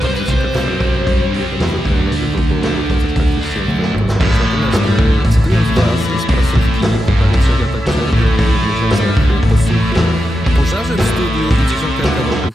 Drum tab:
CC |----------------|----------------|x---------------|----------------|
HH |o-o-o-o-o-o-o-o-|o-o-o-o-o-o-----|----o---o---o---|o---o---o---o---|
SD |----o-------o---|----o--------o-o|----o-------o---|----o-------o---|
T1 |----------------|------------o---|----------------|----------------|
T2 |----------------|--------------o-|----------------|----------------|
FT |----------------|----------------|----------------|----------------|
BD |--o---o-o-----o-|--o---o-o-------|o-----o-o-------|o-o---o-o-----o-|

CC |----------------|----------------|
HH |o---o---o---o---|o---o---o---o---|
SD |----o-------o---|----o-------o-o-|
T1 |----------------|----------------|
T2 |----------------|----------------|
FT |----------------|---------------o|
BD |o-----o-o-------|o-------o-------|